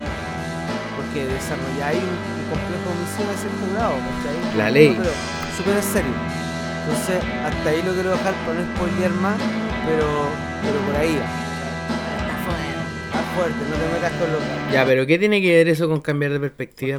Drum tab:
CC |----------------|----------------|x---------------|----------------|
HH |o-o-o-o-o-o-o-o-|o-o-o-o-o-o-o-o-|----o---o---o---|o---o---o---o---|
SD |----o----o-oo---|----o------oo---|----o-----o-o---|----o-------o---|
BD |o-------o-------|o-------o-------|o-----o-------o-|o-------o-----o-|

CC |----------------|----------------|
HH |o---o---o---o---|o---o---o-------|
SD |----o--o----o---|----o--o--o-o-oo|
BD |o-----o-------o-|o-------o-------|